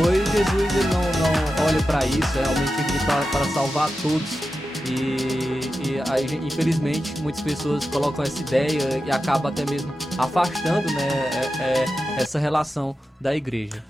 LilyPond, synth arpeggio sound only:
\new Staff \with { instrumentName = "Synth arpeggio sound" } { \clef bass \time 4/4 \key e \lydian \tempo 4 = 137 gis16 dis16 gis'16 gis16 fis16 dis16 gis16 ais16 gis'16 dis16 gis'16 dis16 fis16 dis16 gis16 gis16 | gis16 dis16 gis'16 gis16 fis16 dis16 gis16 ais16 gis'16 dis16 fis16 gis16 gis16 gis16 gis16 gis16 | gis16 dis16 gis'16 gis16 fis16 dis16 gis16 b16 gis'16 dis16 gis'16 dis16 fis16 dis16 gis16 gis16 | gis16 dis16 gis'16 gis16 fis16 dis16 gis16 b16 gis'16 dis16 gis'16 dis16 fis16 dis16 gis16 gis16 |
gis16 dis16 gis'16 gis16 fis16 dis16 gis16 b16 gis'16 dis16 gis'16 dis16 fis16 dis16 gis16 gis16 | gis16 dis16 gis'16 gis16 fis16 dis16 gis16 b16 gis'16 dis16 gis'16 dis16 fis16 dis16 gis16 gis16 | gis16 dis16 gis'16 gis16 fis16 dis16 gis16 b16 gis'16 dis16 gis'16 dis16 fis16 dis16 gis16 gis16 | }